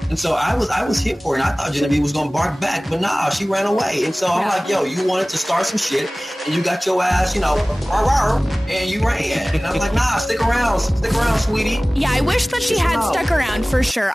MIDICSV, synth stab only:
0, 0, Header, 1, 2, 480
1, 0, Start_track
1, 0, Tempo, 472441
1, 1463, Time_signature, 4, 2, 24, 8
1, 14130, End_track
2, 0, Start_track
2, 0, Title_t, "Synth stab"
2, 0, Program_c, 0, 62
2, 877, Note_on_c, 0, 61, 81
2, 877, Note_on_c, 0, 66, 74
2, 877, Note_on_c, 0, 73, 92
2, 1002, Note_off_c, 0, 61, 0
2, 1002, Note_off_c, 0, 66, 0
2, 1002, Note_off_c, 0, 73, 0
2, 1837, Note_on_c, 0, 61, 94
2, 1837, Note_on_c, 0, 66, 87
2, 1837, Note_on_c, 0, 73, 100
2, 2054, Note_off_c, 0, 66, 0
2, 2055, Note_off_c, 0, 61, 0
2, 2055, Note_off_c, 0, 73, 0
2, 3756, Note_on_c, 0, 61, 83
2, 3757, Note_on_c, 0, 66, 75
2, 3757, Note_on_c, 0, 73, 87
2, 3882, Note_off_c, 0, 61, 0
2, 3882, Note_off_c, 0, 66, 0
2, 3882, Note_off_c, 0, 73, 0
2, 4717, Note_on_c, 0, 61, 83
2, 4717, Note_on_c, 0, 66, 75
2, 4717, Note_on_c, 0, 73, 93
2, 4842, Note_off_c, 0, 61, 0
2, 4842, Note_off_c, 0, 66, 0
2, 4842, Note_off_c, 0, 73, 0
2, 5676, Note_on_c, 0, 73, 95
2, 5677, Note_on_c, 0, 61, 86
2, 5677, Note_on_c, 0, 66, 79
2, 5765, Note_off_c, 0, 61, 0
2, 5765, Note_off_c, 0, 66, 0
2, 5765, Note_off_c, 0, 73, 0
2, 6157, Note_on_c, 0, 61, 90
2, 6157, Note_on_c, 0, 66, 83
2, 6157, Note_on_c, 0, 73, 100
2, 6245, Note_off_c, 0, 61, 0
2, 6245, Note_off_c, 0, 66, 0
2, 6245, Note_off_c, 0, 73, 0
2, 6262, Note_on_c, 0, 61, 87
2, 6262, Note_on_c, 0, 66, 81
2, 6262, Note_on_c, 0, 73, 100
2, 6412, Note_off_c, 0, 61, 0
2, 6412, Note_off_c, 0, 66, 0
2, 6412, Note_off_c, 0, 73, 0
2, 6502, Note_on_c, 0, 61, 90
2, 6503, Note_on_c, 0, 66, 86
2, 6503, Note_on_c, 0, 73, 101
2, 6653, Note_off_c, 0, 61, 0
2, 6653, Note_off_c, 0, 66, 0
2, 6653, Note_off_c, 0, 73, 0
2, 14130, End_track
0, 0, End_of_file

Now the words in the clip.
And so I was, I was here for it. And I thought Genevieve was gonna bark back, but nah, she ran away. And so I'm like, yo, you wanted to start some shit and you got your ass, you know, rah, rah, and you ran. And I'm like, nah, stick around, stick around, sweetie. Yeah, I wish that she Just had stuck around for sure.